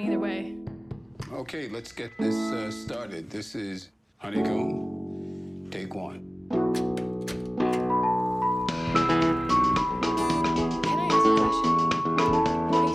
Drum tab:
CC |----------------|----------------|----------------|----------------|
HH |----------------|----------------|----------------|----------------|
SD |----------------|----------------|----------------|----------------|
BD |----------------|----------------|----------------|----------------|

CC |x---------------|----------------|
HH |--xxx-xxx-xxx-xx|x-xxx-xxx-xxx-xx|
SD |--r-----r-r--r--|--r-----r-r-----|
BD |o---o---o---o---|o---o---o---o---|